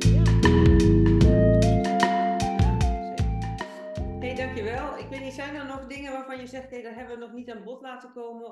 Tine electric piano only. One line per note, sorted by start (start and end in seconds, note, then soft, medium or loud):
0.00 0.38 G3 medium
0.00 0.38 C4 soft
0.00 0.39 F4 medium
0.00 0.39 A4 medium
0.42 1.21 F#3 medium
0.42 1.20 B3 medium
0.42 1.22 E4 medium
0.42 1.22 G#4 medium
1.21 3.93 G3 medium
1.21 1.29 B3 soft
1.21 3.94 F4 soft
1.21 3.95 A4 medium
1.28 3.97 C4 medium
3.97 7.09 G3 medium
3.97 7.10 C4 medium
3.97 7.10 F4 medium
3.97 4.06 G#4 soft
4.07 7.14 A4 medium